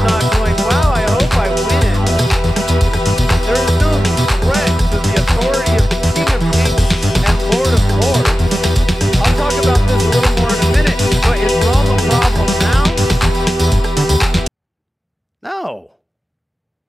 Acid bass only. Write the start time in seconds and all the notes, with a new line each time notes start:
0.08 E2
0.21 B2
0.46 E2
0.58 G3
0.71 E2
0.83 E2
0.95 E2
1.07 G2
1.20 B2
1.32 E2
1.70 E2
1.82 G2
2.07 E2
2.19 B2
2.44 E2
2.56 G3
2.69 E2
2.81 E2
2.93 E2
3.06 G2
3.18 B2
3.30 E2
3.68 E2
3.80 G2
4.05 E2
4.17 B2
4.42 E2
4.55 G3
4.67 E2
4.79 E2
4.92 E2
5.04 G2
5.17 B2
5.29 E2
5.66 E2
5.78 G2
6.03 E2
6.16 E3
6.41 E3
6.53 E2
6.65 E1
6.78 E2
6.90 E2
7.03 G2
7.15 B2
7.27 E2
7.65 E2
7.77 G2
8.02 E2
8.14 B2
8.39 E2
8.51 G3
8.64 E2
8.76 E2
8.89 E2
9.01 G2
9.13 B2
9.26 E2
9.63 E2
9.75 G2
10.00 E2
10.13 B2
10.37 E2
10.49 G3
10.62 E2
10.74 E2
10.87 E2
10.99 G2
11.12 B2
11.24 E2
11.61 E2
11.73 G2
11.98 E2
12.11 B2
12.36 E2
12.48 G3
12.60 E2
12.73 E2
12.85 E2
12.97 G2
13.10 B2
13.22 E2
13.60 E2
13.72 G2
13.97 D3
14.09 D2
14.34 E2